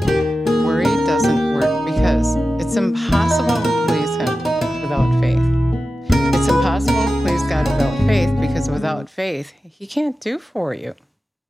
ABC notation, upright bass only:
X:1
M:4/4
L:1/8
Q:1/4=79
K:D#phr
V:1 name="Upright bass" clef=bass
D,,4 A,,, A,,,3 | E,,4 B,,, B,,,3 | C,,4 G,,, G,,,3 |]